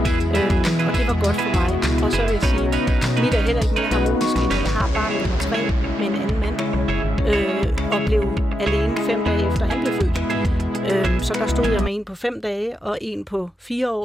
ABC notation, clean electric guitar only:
X:1
M:4/4
L:1/16
Q:1/4=101
K:C#m
V:1 name="Clean electric guitar"
[EGB] z [EGB] [EGB] z [EGB] [EGB] z2 [EGB] [EGB] z3 [EGB] z | [CDB] z [CDB] [CDB] z [CDB] [CDB] z2 [CDB] [CDB] z3 [CDB] z | z [EGc] [EGc] z2 [EGc] z8 [EGc] z | z [EGc] [EGc] z2 [EGc] z4 [EGc] z3 [B,EG] z |
z [B,EG] [B,EG] z2 [B,EG] z4 [B,EG] z3 [B,EG] z |]